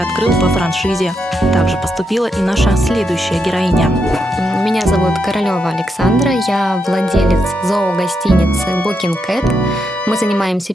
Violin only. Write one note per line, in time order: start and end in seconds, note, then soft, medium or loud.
0.00 0.28 C6 loud
0.27 0.84 C#6 medium
0.83 1.34 B5 medium
1.35 1.43 A5 soft
1.41 2.28 A#5 medium
2.57 4.82 A5 medium
4.87 5.45 G5 medium
5.44 6.03 A5 medium
6.01 7.16 G5 medium
7.14 8.30 A#5 medium
8.28 9.34 C#6 medium
9.35 9.42 C#6 medium
9.41 10.46 B5 medium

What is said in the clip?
открыл по франшизе. Также поступила и наша следующая героиня. Меня зовут Королева Александра, я владелец зоогостиницы Booking Cat. Мы занимаемся